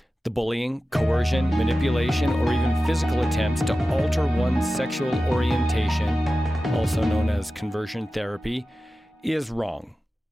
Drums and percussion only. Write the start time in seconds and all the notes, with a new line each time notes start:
0.95 cajon bass
1.14 cajon slap
1.33 cajon slap
1.52 cajon slap
1.56 cajon slap
1.61 cajon slap
1.66 cajon slap
1.71 cajon slap
1.90 cajon slap
2.09 cajon bass
2.28 cajon bass
2.37 cajon slap
2.47 cajon bass
2.66 cajon slap
2.72 cajon slap
2.78 cajon slap
2.85 cajon slap
2.91 cajon slap
2.97 cajon slap
3.04 cajon slap
3.13 cajon slap
3.23 cajon slap
3.29 cajon slap
3.42 cajon slap
3.48 cajon slap
3.54 cajon slap
3.61 cajon bass
3.65 cajon slap
3.70 cajon bass
3.75 cajon slap
3.80 cajon bass
3.89 cajon bass
3.99 cajon bass
4.18 cajon slap
4.37 cajon slap
4.56 cajon slap
4.60 cajon slap
4.65 cajon slap
4.70 cajon slap
4.75 cajon slap
4.94 cajon slap
5.13 cajon bass
5.32 cajon bass
5.41 cajon slap
5.50 cajon bass
5.70 cajon slap
5.88 cajon slap
6.07 cajon slap
6.14 cajon slap
6.20 cajon slap
6.26 cajon slap
6.31 cajon slap
6.36 cajon slap
6.41 cajon slap
6.45 cajon slap
6.52 cajon slap
6.55 cajon slap
6.58 cajon slap
6.65 cajon bass
6.69 cajon slap
6.74 cajon bass
6.79 cajon slap
6.83 cajon bass
6.93 cajon bass
7.02 cajon bass, cajon slap